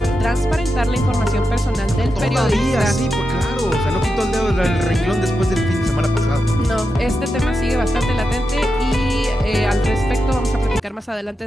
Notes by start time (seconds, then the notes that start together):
Already playing: G1 F4 A4
0.03 C4 D4 F4 F5 C6, kick, mid tom, open hi-hat, shaker
0.07 A4
0.23 shaker
0.36 shaker
0.52 kick, open hi-hat, shaker
0.66 open hi-hat, shaker
0.84 shaker
0.96 G1, mid tom, open hi-hat, shaker
1.14 open hi-hat, shaker
1.27 cross-stick, open hi-hat, shaker
1.44 shaker
1.58 open hi-hat, shaker
1.74 A1, kick, open hi-hat, shaker
1.89 mid tom, open hi-hat, shaker
2.05 kick, high bongo
2.19 C2 C4 D4 F4 B4, shaker
2.37 open hi-hat, shaker
2.47 F1 A#3 C4 D#4 D#6, kick, open hi-hat, shaker
2.52 G4 C5
2.67 shaker
2.80 mid tom, shaker
2.98 open hi-hat, shaker
3.11 A#4, open hi-hat, shaker
3.29 shaker
3.41 kick, open hi-hat, shaker
3.59 open hi-hat, shaker
3.72 A4, cross-stick, mid tom, open hi-hat, high bongo, shaker
3.90 shaker
4.02 G4, kick, open hi-hat, high bongo, shaker
4.20 open hi-hat, shaker
4.33 open hi-hat, shaker
4.50 kick
4.63 A1 A#3 C4 D#4 F4 A4, mid tom, shaker
4.81 open hi-hat, shaker
4.92 G3 B3 D4 F#4 B4 D6, kick, open hi-hat, shaker
4.97 E4
5.13 shaker
5.26 open hi-hat, shaker
5.42 kick, open hi-hat, shaker
5.56 E4, mid tom, open hi-hat, shaker
5.74 shaker
5.86 A1, open hi-hat, shaker
6.04 open hi-hat, shaker
6.17 cross-stick, open hi-hat, shaker
6.35 shaker
6.47 mid tom, open hi-hat, shaker
6.64 B1, kick, open hi-hat, shaker
6.78 open hi-hat, shaker
6.95 kick, high bongo
7.07 D2 G3 B3 D4 F#4, shaker
7.26 open hi-hat, shaker
7.37 E1 B3 D4 F#4 A4 F#5 D6, kick, open hi-hat, shaker
7.41 E4 A4
7.57 shaker
7.70 shaker
7.87 open hi-hat, shaker
7.96 C5
8.01 B4, mid tom, open hi-hat, shaker
8.19 shaker
8.31 kick, open hi-hat, shaker
8.49 open hi-hat, shaker
8.57 B4
8.62 A4, cross-stick, open hi-hat, high bongo, shaker
8.80 shaker
8.91 B4, kick, mid tom, open hi-hat, high bongo, shaker
9.10 open hi-hat, shaker
9.24 open hi-hat, shaker
9.40 kick
9.52 G1 B3 D4 F#4 B4, shaker
9.71 open hi-hat, shaker
9.82 C4 D4 F4 G4 F5 C6, kick, mid tom, open hi-hat, shaker
9.86 A4
10.02 shaker
10.15 shaker
10.32 kick, open hi-hat, shaker
10.45 open hi-hat, shaker
10.63 shaker
10.71 G1 B4
10.76 mid tom, open hi-hat, shaker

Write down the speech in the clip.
transparentar la información personal del Todavía, periodista. sí, pues claro, o sea, no quitó el dedo del renglón después del fin de semana pasado. No, este tema sigue bastante latente y eh, al respecto vamos a platicar más adelante